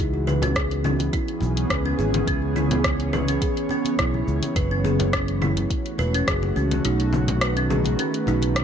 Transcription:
Already playing: E3 F#4 D#5
0.00 C#2, shaker
0.13 B3
0.27 B4, low conga, shaker
0.42 C#4, closed hi-hat, low conga, shaker
0.56 G#4, kick, cross-stick, closed hi-hat, shaker
0.71 closed hi-hat
0.84 C#4 G#4, low conga, shaker
0.99 closed hi-hat, high conga, shaker
1.13 E4, kick, closed hi-hat, shaker
1.28 closed hi-hat
1.41 B1, muted conga, high conga, shaker
1.57 closed hi-hat, shaker
1.70 C#2 B4, kick, cross-stick, closed hi-hat, shaker
1.85 C#4, muted conga
1.93 C#5
1.99 G#1 G#4, high conga, shaker
2.14 closed hi-hat, high conga, low conga, shaker
2.27 C#2 C#4, kick, closed hi-hat, shaker
2.56 E4, muted conga, low conga, shaker
2.71 closed hi-hat, low conga, shaker
2.84 kick, cross-stick, closed hi-hat, shaker
3.00 closed hi-hat
3.13 B4, low conga, shaker
3.28 C#4, closed hi-hat, high conga, shaker
3.42 G#4, kick, closed hi-hat, shaker
3.57 closed hi-hat
3.69 C#4, muted conga, high conga, shaker
3.85 closed hi-hat, muted conga, shaker
3.99 B1 E4, kick, cross-stick, closed hi-hat, shaker
4.14 high conga
4.28 C#2, shaker
4.43 closed hi-hat, high conga, shaker
4.56 F#1 B4, kick, closed hi-hat, shaker
4.71 C#4
4.84 G#4, low conga, shaker
4.99 closed hi-hat, low conga, shaker
5.13 A3 C#4, kick, cross-stick, closed hi-hat, shaker
5.28 closed hi-hat
5.42 E4, low conga, shaker
5.57 F#4, closed hi-hat, high conga, shaker
5.70 kick, closed hi-hat, shaker
5.86 closed hi-hat
5.98 E1 B4, muted conga, high conga, shaker
6.14 C#4, closed hi-hat, shaker
6.27 F#1 G#4, kick, cross-stick, closed hi-hat, shaker
6.43 muted conga
6.56 C#2 C#4, high conga, shaker
6.71 closed hi-hat, high conga, low conga, shaker
6.84 B1 D#3 D#4, closed hi-hat, shaker
7.00 closed hi-hat
7.13 muted conga, low conga, shaker
7.17 B4
7.28 closed hi-hat, low conga, shaker
7.41 B4, cross-stick, closed hi-hat, shaker
7.57 C#4, closed hi-hat
7.70 G#4, low conga, shaker
7.85 B3, closed hi-hat, high conga, shaker
7.99 C#4, closed hi-hat, shaker
8.14 closed hi-hat
8.27 B1 D#4, muted conga, high conga, shaker
8.42 closed hi-hat, muted conga, shaker
8.56 cross-stick, closed hi-hat, shaker

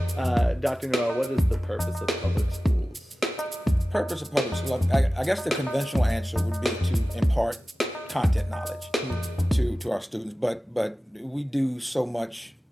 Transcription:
0.08 tabla tin, shaker
0.24 tabla ge, shaker
0.37 kick, shaker
0.66 shaker
0.82 shaker
0.94 snare, shaker
1.09 tabla na, tabla tin
1.23 shaker
1.38 kick, tabla ge, shaker
1.51 tabla tin, shaker
1.79 tabla na, tabla tin, tabla ge, shaker
1.95 tabla na, shaker
2.08 snare, shaker
2.24 tabla ge
2.37 kick, shaker
2.51 tabla tin, shaker
2.66 kick, shaker
2.95 shaker
3.11 shaker
3.23 snare, shaker
3.38 tabla na, tabla tin
3.52 shaker
3.66 kick, tabla ge, shaker
3.79 tabla tin, shaker
3.95 tabla na
4.07 tabla tin, shaker
4.25 shaker
4.37 snare, shaker
4.52 tabla na, tabla ge
4.65 tabla tin, shaker
4.81 tabla ge, shaker
4.94 kick, shaker
5.24 shaker
5.38 tabla na, shaker
5.51 snare, shaker
5.66 tabla na, tabla tin
5.81 shaker
5.95 kick, tabla ge, shaker
6.08 tabla tin, shaker
6.36 tabla na, tabla tin, tabla ge, shaker
6.52 tabla na, shaker
6.66 snare, shaker
6.81 tabla ge
6.94 kick, shaker
7.09 tabla tin, shaker
7.22 kick, shaker
7.52 shaker
7.68 shaker
7.80 snare, shaker
7.95 tabla na, tabla tin
8.10 shaker
8.24 kick, tabla ge, shaker
8.37 tabla tin, shaker
8.53 tabla na
8.65 tabla tin, shaker
8.82 shaker
8.94 snare, shaker
9.10 tabla na, tabla ge
9.23 tabla tin, shaker
9.38 tabla ge, shaker
9.51 kick, shaker
9.81 shaker

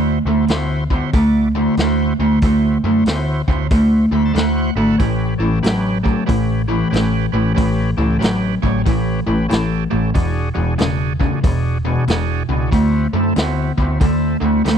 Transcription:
Already playing: D2 D3 A3 E4 F#4 C5
0.25 D2 D3 A3 E4 F#4 C5
0.48 D2 D3 B3 E4 F#4 C5, snare, open hi-hat
0.90 D3 B3 E4 F#4 C5, kick
1.13 D2 D3 A3 E4 F#4 D5, kick, open hi-hat
1.55 D3 A3 E4 F#4 C5
1.77 D2 D3 A3 E4 F#4 C5, snare, open hi-hat
2.19 D2 D3 A3 E4 F#4 C5
2.42 D2 D3 A3 E4 F#4 C5, kick, open hi-hat
2.84 F#2 D3 A3 E4 F#4 C5
3.06 D2 D3 B3 E4 F#4 C5, snare, open hi-hat
3.48 D2 D3 B3 E4 F#4 C5, kick
3.71 D2 D3 A3 E4 F#4 C5, kick, open hi-hat
4.11 D2 D3 A3 E4 F#4 C5 B5
4.25 A5
4.34 D2 D3 A3 E4 F#4 C5 F#5, snare, open hi-hat
4.75 G#1 D3 A3 E4 F#4 A4 F#5
4.98 A1 A2 E3 C#4 G4 B4, kick, open hi-hat
5.38 A1 A2 E3 C#4 G4 A4
5.63 A1 A2 F#3 C#4 G4 B4, snare, open hi-hat
6.03 A2 F#3 C#4 G4 A4, kick
6.26 A1 A2 E3 C#4 G4 B4, kick, open hi-hat
6.68 A2 E3 C#4 G4 B4
6.90 A1 A2 E3 C#4 G4 B4, open hi-hat
6.96 snare
7.32 A1 A2 E3 C#4 G4 B4
7.54 A1 A2 E3 C#4 G4 B4, kick, open hi-hat
7.97 C#2 A2 E3 C#4 G4 A4
8.19 A1 A2 F#3 C#4 G4 B4, open hi-hat
8.24 snare
8.62 A1 A2 F#3 C#4 G4 C#5, kick
8.85 A1 A2 E3 C#4 G4 B4, kick, open hi-hat
9.27 A1 A2 E3 C#4 G4 B4
9.48 A1 A2 E3 C#4 G4 A4, open hi-hat
9.53 snare
9.90 A1 A2 E3 C#4 G4 A4
10.14 E1 E2 B2 D4 F#4 G#4, kick, open hi-hat
10.54 E1 E2 B2 D4 F#4 G#4
10.78 E1 E2 C#3 D4 F#4 G#4, snare, open hi-hat
11.19 E2 C#3 D4 F#4 G#4, kick
11.43 E1 E2 B2 D4 F#4 G#4, kick, open hi-hat
11.85 E2 B2 D4 F#4 G#4
12.08 E1 E2 B2 D4 F#4 G#4, snare, open hi-hat
12.49 C#2 E2 B2 D4 G#4
12.53 F#4
12.72 D2 D3 A3 C4 E4 F#4, kick, open hi-hat
13.13 F#2 D3 A3 C4 E4 A4
13.36 D2 D3 B3 E4 F#4, snare, open hi-hat
13.40 C4
13.78 D2 D3 B3 C4, kick
13.82 E4 F#4
14.01 D2 D3 A3, kick, open hi-hat
14.05 C4 E4 A4
14.41 D2 D3 A3 C4 E4 F#4
14.65 D2 D3 A3 C4 E4 F#4, snare, open hi-hat

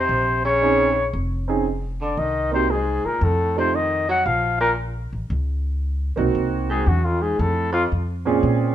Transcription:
Already playing: C3 C5
0.09 A#1
0.45 C#3 C#5
0.61 C4 C#4 D#4 G#4
1.13 F1
1.48 C4 C#4 D#4 G#4
2.02 D3 D5
2.17 C2 D#3 D#5
2.51 C3 A#3 C4 D#4 F#4 C5
2.71 G#2 G#4
3.05 A#2 A#4, muted upright bass stroke
3.21 F2 A2 A4
3.56 C3 A3 C4 D#4 F4 C5
3.75 D#3 D#5
4.09 F#3 F#5
4.26 A#1 F3 F5
4.60 A#2 A#4
5.13 A1
5.30 C#2
6.16 B1 A#3 C4 D#4 F#4
6.35 C2
6.70 G#2 G#4
6.86 E2 F#2 F#4
7.05 F2 F4
7.21 G#2 G#4
7.39 F2 A2 A4
7.72 F2 F4
7.92 F2
8.25 A#2 C4 C#4 F4 G#4
8.43 A#2

